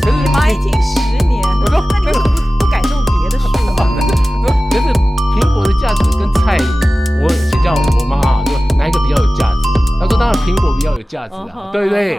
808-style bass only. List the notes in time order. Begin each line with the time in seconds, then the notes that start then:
0.03 G1
0.38 G1
0.73 G1
1.20 G1
1.67 G1
1.90 D#1
2.14 G1
2.25 D#1
2.60 D#1
3.07 D#1
3.31 D1
3.54 D#1
3.78 G1
4.13 G1
4.48 G1
4.95 G1
5.42 G2
5.65 D1
6.00 D2
6.24 D#1
6.35 D2
6.71 A1
6.82 D2
7.53 G1
7.88 G1
8.23 G1
8.70 G1
9.17 G1
9.40 D#1
9.64 G1
9.75 D#1
10.10 D#1
10.57 D#1
10.81 D1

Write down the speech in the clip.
可是你妈一听十年，我说那你为什么不不改种别的树呢？可是苹果的价值跟菜，我请教我妈啊，说哪一个比较有价值？她说当然苹果比较有价值啊，对不对？